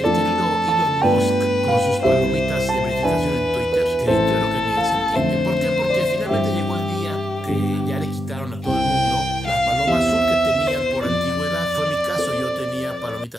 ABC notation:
X:1
M:6/8
L:1/16
Q:3/8=54
K:C
V:1 name="Violin"
A6 B6 | c6 B6 | A6 c6 | G8- G z3 |
g4 f2 e4 c2 | d12 |]
V:2 name="Grand piano"
[FAd]4 a2 [Bdg]4 f2 | [Gce]4 a2 [de^g]4 B2 | [EAc]4 f2 e4 d2 | [Gce]8- [Gce]2 z2 |
[C,,CEc]6 [E,,CGc]6 | F,,6 [CAd]6 |]
V:3 name="Grand piano" clef=bass
[F,,A,CD]6 [G,,A,B,F]6 | [C,,G,CE]6 [E,,E,B,D]6 | [A,,,E,A,C]6 [F,,D,A,C]6 | [G,,E,G,C]6 [G,,D,G,B,]6 |
z12 | z12 |]